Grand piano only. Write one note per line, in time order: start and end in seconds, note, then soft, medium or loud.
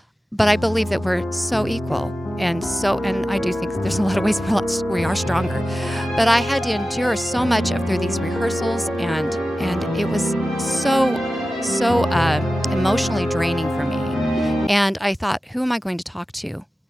0.39 2.58 F2 soft
0.77 1.38 G#3 soft
1.16 1.49 F4 soft
1.16 1.50 C5 soft
1.53 2.11 C3 soft
1.90 2.22 F4 soft
1.90 2.22 C5 soft
2.25 2.62 G#3 soft
2.62 4.94 C2 soft
2.97 3.58 A#3 soft
3.35 3.71 E4 soft
3.35 3.71 C#5 soft
3.75 4.40 G2 soft
4.14 4.52 E4 soft
4.14 4.52 C#5 soft
4.56 4.98 A#3 soft
4.98 7.34 F2 soft
5.26 5.72 C3 soft
5.55 5.99 G#3 soft
5.83 6.26 F4 soft
6.10 6.52 C5 soft
6.36 6.77 G#4 soft
6.62 7.03 F5 soft
6.88 7.28 C5 soft
7.12 7.38 F4 soft
7.36 9.57 F2 soft
7.63 8.03 F3 soft
7.87 8.27 G3 soft
8.11 8.52 C#4 soft
8.36 8.77 A#4 soft
8.61 9.01 G4 soft
8.86 9.26 C#5 soft
9.10 9.51 A#4 soft
9.35 9.61 C#4 soft
9.60 11.86 E2 soft
9.86 10.30 E3 soft
10.13 10.56 G3 soft
10.40 10.82 C4 soft
10.66 11.06 C5 soft
10.92 11.31 G4 soft
11.15 11.55 C5 soft
11.42 11.81 C4 soft
11.67 11.91 G3 soft
11.89 14.08 F2 soft
12.15 12.55 C3 soft
12.40 12.80 G#3 soft
12.64 13.04 C4 soft
12.88 13.28 C5 soft
13.14 13.53 G#4 soft
13.39 13.78 C5 soft
13.63 14.03 C4 soft
13.88 14.12 G#3 soft
14.13 14.67 D#2 soft
14.37 14.67 D#3 soft
14.62 14.67 G3 soft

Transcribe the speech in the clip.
But I believe that we're so equal, and so, and I do think there's a lot of ways we're we are stronger. But I had to endure so much of through these rehearsals, and and it was so so uh, emotionally draining for me. And I thought, who am I going to talk to?